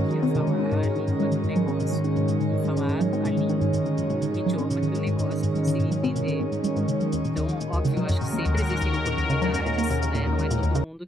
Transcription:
Already playing: synth drone G#2, analog synth pad D#3 G#3 C#4 F#4 A#4
0.10 synth arpeggio sound F#3, cabasa
0.23 synth arpeggio sound C4, high tom, cabasa
0.35 synth arpeggio sound C3, cabasa
0.47 synth arpeggio sound D#3, cabasa
0.59 synth arpeggio sound D#4
0.71 synth arpeggio sound G#2, cabasa
0.83 synth arpeggio sound G#2, cabasa
0.95 synth arpeggio sound D#3, cabasa
1.07 synth arpeggio sound G#2, cabasa
1.20 synth arpeggio sound G#3, cabasa
1.32 synth arpeggio sound D#3, cabasa
1.44 synth arpeggio sound G#2, cabasa
1.56 synth arpeggio sound F#3, cabasa
1.68 synth arpeggio sound C4, cabasa
1.80 synth arpeggio sound C3, cabasa
1.92 synth arpeggio sound D#3, cabasa
2.04 synth arpeggio sound D#4, cabasa
2.16 synth arpeggio sound G#2, high tom, cabasa
2.28 synth arpeggio sound G#2, cabasa
2.40 synth arpeggio sound D#3, cabasa
2.52 synth arpeggio sound G#2
2.65 synth arpeggio sound G#3, cabasa
2.77 synth arpeggio sound D#3, cabasa
2.89 synth arpeggio sound G#2, cabasa
3.01 synth arpeggio sound F#3, cabasa
3.13 synth arpeggio sound C4, cabasa
3.25 synth arpeggio sound C3, cabasa
3.37 synth arpeggio sound D#3, cabasa
3.49 synth arpeggio sound D#4, cabasa
3.61 synth arpeggio sound G#2, cabasa
3.73 synth arpeggio sound G#2, cabasa
3.86 synth arpeggio sound D#3, cabasa
3.98 synth arpeggio sound G#2, cabasa
4.10 synth arpeggio sound G#3, high tom, cabasa
4.22 synth arpeggio sound D#3, cabasa
4.34 synth arpeggio sound G#2, cabasa
4.46 synth arpeggio sound F#3
4.58 synth arpeggio sound C4, cabasa
4.70 synth arpeggio sound C3, cabasa
4.82 synth arpeggio sound D#3, cabasa
4.95 synth arpeggio sound D#4, cabasa
5.07 synth arpeggio sound G#2, cabasa
5.19 synth arpeggio sound G#2, cabasa
5.31 synth arpeggio sound D#3, cabasa
5.43 synth arpeggio sound G#2, cabasa
5.55 synth arpeggio sound G#3, cabasa
5.67 synth arpeggio sound D#3, cabasa
5.79 synth arpeggio sound G#2, high tom, cabasa
5.91 synth arpeggio sound F#3, cabasa
6.03 synth arpeggio sound C4, high tom, cabasa
6.16 synth arpeggio sound C3, cabasa
6.28 synth arpeggio sound D#3, cabasa
6.40 synth arpeggio sound G#2
6.52 synth arpeggio sound G#2, cabasa
6.64 synth arpeggio sound G#3, cabasa
6.76 synth arpeggio sound G#2, cabasa
6.88 synth arpeggio sound C#3, cabasa
7.01 synth arpeggio sound F#3, cabasa
7.12 synth drone D#2, synth arpeggio sound D#2, analog synth pad D#3, cabasa
7.25 synth arpeggio sound A#2, cabasa
7.34 synth arpeggio sound D#2, analog synth pad G#3, cabasa
7.49 synth arpeggio sound D#3, cabasa
7.56 analog synth pad C#4 F#4
7.61 synth arpeggio sound A#2, analog synth pad A#4, cabasa
7.73 synth arpeggio sound D#2, cabasa
7.85 synth arpeggio sound C#3, cabasa
7.97 synth arpeggio sound F#3, high tom, cabasa
8.09 synth arpeggio sound F#2, cabasa
8.21 synth arpeggio sound A#2, cabasa
8.33 synth arpeggio sound A#3
8.45 synth arpeggio sound D#2, cabasa
8.57 synth arpeggio sound D#2, cabasa
8.69 synth arpeggio sound A#2, cabasa
8.81 synth arpeggio sound D#2, cabasa
8.94 synth arpeggio sound D#3, cabasa
9.05 synth arpeggio sound A#2, cabasa
9.18 synth arpeggio sound D#2, cabasa
9.30 synth arpeggio sound C#3, cabasa
9.42 synth arpeggio sound F#3, cabasa
9.54 synth arpeggio sound F#2, cabasa
9.66 synth arpeggio sound A#2, cabasa
9.78 synth arpeggio sound A#3, cabasa
9.90 synth arpeggio sound D#2, high tom, cabasa
10.02 synth arpeggio sound D#2, cabasa
10.14 synth arpeggio sound A#2, cabasa
10.27 synth arpeggio sound D#2
10.39 synth arpeggio sound D#3, cabasa
10.51 synth arpeggio sound A#2, cabasa
10.63 synth arpeggio sound D#2, cabasa
10.75 synth arpeggio sound C#3, cabasa

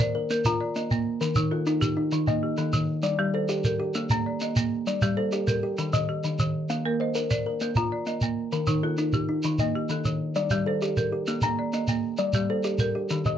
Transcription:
Already playing: kalimba A#4 C5
0.00 marimba D5
0.15 kalimba A#4
0.30 kalimba A#3, marimba A#4, shekere
0.45 marimba F4, kalimba A#5, shekere
0.60 marimba D5
0.75 kalimba A#3, marimba D#5, shekere
0.91 marimba A#3, shekere
1.21 kalimba D#3 A#4, shekere
1.35 marimba D#3 D#4, shekere
1.51 kalimba F4, marimba A4
1.67 kalimba D#4, shekere
1.82 marimba G4, shekere
1.97 kalimba D#4
2.12 kalimba D#3, marimba D#4, shekere
2.27 marimba A#3, kalimba D#5, shekere
2.43 marimba G4
2.57 kalimba D#3, marimba A4, shekere
2.73 marimba D#3, shekere
3.03 kalimba G3 D5, shekere
3.19 marimba G3 G4
3.34 kalimba A4, marimba C5
3.49 kalimba G4, shekere
3.64 marimba A#4, shekere
3.80 kalimba G4
3.94 kalimba A#3, marimba G4, shekere
4.10 marimba A#3, kalimba A#5, shekere
4.26 marimba D5
4.40 kalimba A#3, marimba D#5, shekere
4.56 marimba A#3, shekere
4.87 kalimba G3 D5, shekere
5.01 marimba G3 G4, shekere
5.17 kalimba A4, marimba C5
5.32 kalimba G4, shekere
5.47 marimba A#4, shekere
5.63 kalimba G4
5.78 kalimba D#3, marimba G4, shekere
5.93 marimba D#3, kalimba D#5, shekere
6.09 marimba G4
6.24 kalimba D#3, shekere
6.39 marimba D#3, shekere
6.69 kalimba A#3 F5, shekere
6.85 marimba A#3 A#4
7.00 kalimba C5, marimba D#5
7.15 kalimba A#4, shekere
7.31 marimba D5, shekere
7.46 kalimba A#4
7.61 kalimba A#3, marimba A#4, shekere
7.75 marimba F4, kalimba A#5, shekere
7.92 marimba D5
8.06 kalimba A#3, marimba D#5, shekere
8.21 marimba A#3, shekere
8.52 kalimba D#3 A#4, shekere
8.67 marimba D#3 D#4, shekere
8.83 kalimba F4, marimba A4
8.98 kalimba D#4, shekere
9.13 marimba G4, shekere
9.29 kalimba D#4
9.43 kalimba D#3, marimba D#4, shekere
9.58 marimba A#3, kalimba D#5, shekere
9.76 marimba G4
9.89 kalimba D#3, marimba A4, shekere
10.05 marimba D#3, shekere
10.35 kalimba G3 D5, shekere
10.50 marimba G3 G4, shekere
10.66 kalimba A4, marimba C5
10.82 kalimba G4, shekere
10.97 marimba A#4, shekere
11.12 kalimba G4
11.27 kalimba A#3, marimba G4, shekere
11.42 marimba A#3, kalimba A#5, shekere
11.59 marimba D5
11.73 kalimba A#3, marimba D#5, shekere
11.88 marimba A#3, shekere
12.18 kalimba G3 D5, shekere
12.33 marimba G3 G4, shekere
12.50 kalimba A4, marimba C5
12.64 kalimba G4, shekere
12.78 marimba A#4, shekere
12.95 kalimba G4
13.10 kalimba D#3, marimba G4, shekere
13.25 marimba D#3, kalimba D#5, shekere

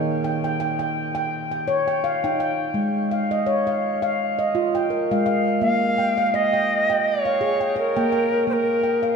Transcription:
Already playing: handpan D#3 D#4
0.24 handpan G5
0.44 handpan G5
0.60 handpan G5
0.79 handpan G5
1.15 handpan G5
1.51 handpan G5
1.68 handpan C#5
1.88 handpan G5
2.04 handpan F5
2.24 handpan D#4 G5
2.40 handpan G5
2.74 handpan G#3
3.11 handpan F5
3.31 handpan D#5
3.46 handpan C#5
3.67 handpan F5
4.02 handpan F5
4.39 handpan D#5
4.55 handpan F4
4.75 handpan G5
4.90 handpan A#4
5.11 handpan G#3 F5
5.26 handpan F5
5.61 handpan A#3, native american-style wooden flute F5
5.98 handpan G5
6.18 handpan F5
6.26 native american-style wooden flute F5
6.34 handpan D#5, native american-style wooden flute D#5
6.53 handpan G5
6.90 handpan G5
7.08 native american-style wooden flute C#5
7.25 handpan F5
7.41 handpan G#4
7.61 handpan G5
7.76 native american-style wooden flute A#4, handpan C#5
7.96 handpan A#3 G5
8.12 handpan G5
8.47 handpan A#3, native american-style wooden flute C5
8.53 native american-style wooden flute A#4
8.83 handpan G5
9.03 handpan F5

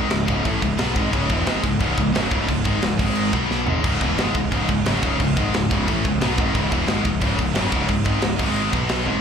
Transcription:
Already playing: distorted electric guitar G#2 D#3 G#3
0.09 fingered electric bass C#1, distorted electric guitar C#2 G#2, snare, crash
0.25 fingered electric bass C#1, distorted electric guitar C#2 G#2 C#3, kick, crash
0.42 fingered electric bass A1, distorted electric guitar A2 E3 A3, kick, crash
0.62 fingered electric bass C#1, distorted electric guitar C#2 G#2, kick, crash
0.78 fingered electric bass B1, distorted electric guitar B2 F#3 B3, snare, crash
0.94 fingered electric bass G#1, distorted electric guitar G#2 D#3 G#3, kick, crash
1.12 fingered electric bass C#1, distorted electric guitar C#2 G#2 C#3, kick, crash
1.29 fingered electric bass E1, distorted electric guitar E2 B2 E3, kick, crash
1.46 fingered electric bass G#1, distorted electric guitar G#2 D#3 G#3, snare, crash
1.64 fingered electric bass C#1, distorted electric guitar C#2 G#2, kick, crash
1.79 fingered electric bass C#1, distorted electric guitar C#2 G#2 C#3, kick, crash
1.97 fingered electric bass C#1, distorted electric guitar C#2 G#2, kick, crash
2.14 fingered electric bass F#1, distorted electric guitar F#2 C#3 F#3, snare, crash
2.31 fingered electric bass C#1, distorted electric guitar C#2 G#2 C#3, kick, crash
2.48 fingered electric bass C#1, distorted electric guitar C#2 G#2, kick, crash
2.64 fingered electric bass G#1, distorted electric guitar G#2 D#3 G#3, kick, crash
2.82 fingered electric bass C#1, distorted electric guitar C#2 G#2, snare, crash
2.99 fingered electric bass G#1, distorted electric guitar G#2 D#3 G#3, kick, crash
3.15 crash
3.31 fingered electric bass B1, distorted electric guitar B2 F#3 B3, kick, crash
3.51 snare
3.66 fingered electric bass G#1, distorted electric guitar G#2 D#3 G#3, floor tom
3.84 fingered electric bass C#1, distorted electric guitar C#2 G#2 C#3, kick, crash
4.01 fingered electric bass E1, distorted electric guitar E2 B2 E3, kick, crash
4.17 fingered electric bass G#1, distorted electric guitar G#2 D#3 G#3, snare, crash
4.34 fingered electric bass C#1, distorted electric guitar C#2 G#2, kick, crash
4.51 fingered electric bass C#1, distorted electric guitar C#2 G#2 C#3, kick, crash
4.69 fingered electric bass C#1, distorted electric guitar C#2 G#2, kick, crash
4.86 fingered electric bass F#1, distorted electric guitar F#2 C#3 F#3, snare, crash
5.03 fingered electric bass C#1, distorted electric guitar C#2 G#2 C#3, kick, crash
5.20 fingered electric bass C#1, distorted electric guitar C#2 G#2, kick, crash
5.36 fingered electric bass G#1, distorted electric guitar G#2 D#3 G#3, kick, crash
5.54 fingered electric bass C#1, distorted electric guitar C#2 G#2, snare, crash
5.70 fingered electric bass C#1, distorted electric guitar C#2 G#2 C#3, kick, crash
5.88 fingered electric bass A1, distorted electric guitar A2 E3 A3, kick, crash
6.05 fingered electric bass C#1, distorted electric guitar C#2 G#2, kick, crash
6.21 fingered electric bass B1, distorted electric guitar B2 F#3 B3, snare, crash
6.37 fingered electric bass G#1, distorted electric guitar G#2 D#3 G#3, kick, crash
6.54 fingered electric bass C#1, distorted electric guitar C#2 G#2 C#3, kick, crash
6.71 fingered electric bass E1, distorted electric guitar E2 B2 E3, kick, crash
6.87 fingered electric bass G#1, distorted electric guitar G#2 D#3 G#3, snare, crash
7.04 fingered electric bass C#1, distorted electric guitar C#2 G#2, kick, crash
7.21 fingered electric bass C#1, distorted electric guitar C#2 G#2 C#3, kick, crash
7.39 fingered electric bass C#1, distorted electric guitar C#2 G#2, kick, crash
7.54 fingered electric bass F#1, distorted electric guitar F#2 C#3 F#3, snare, crash
7.71 fingered electric bass C#1, distorted electric guitar C#2 G#2 C#3, kick, crash
7.88 fingered electric bass C#1, distorted electric guitar C#2 G#2, kick, crash
8.04 fingered electric bass G#1, distorted electric guitar G#2 D#3 G#3, kick, crash
8.21 fingered electric bass C#1, distorted electric guitar C#2 G#2, snare, crash
8.39 fingered electric bass G#1, distorted electric guitar G#2 D#3 G#3, kick, crash
8.56 crash
8.72 fingered electric bass B1, distorted electric guitar B2 F#3 B3, kick, crash
8.89 snare, crash
9.06 fingered electric bass G#1, distorted electric guitar G#2 D#3 G#3, high tom

